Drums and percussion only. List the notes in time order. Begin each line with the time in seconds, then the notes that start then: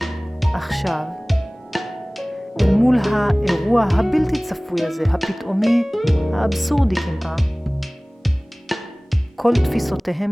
0.01 cross-stick
0.42 kick, closed hi-hat
0.87 closed hi-hat
1.30 kick, closed hi-hat
1.73 cross-stick, closed hi-hat
2.16 closed hi-hat
2.59 kick, closed hi-hat
3.04 closed hi-hat
3.30 kick
3.47 cross-stick, closed hi-hat
3.90 kick, closed hi-hat
4.35 closed hi-hat
4.78 closed hi-hat
5.05 kick
5.21 cross-stick, closed hi-hat
5.64 closed hi-hat
6.07 kick, closed hi-hat
6.52 closed hi-hat
6.78 kick
6.95 cross-stick, closed hi-hat
7.21 closed hi-hat
7.38 kick, closed hi-hat
7.83 closed hi-hat
8.25 kick, closed hi-hat
8.52 closed hi-hat
8.69 cross-stick, closed hi-hat
9.12 kick, closed hi-hat
9.55 kick, closed hi-hat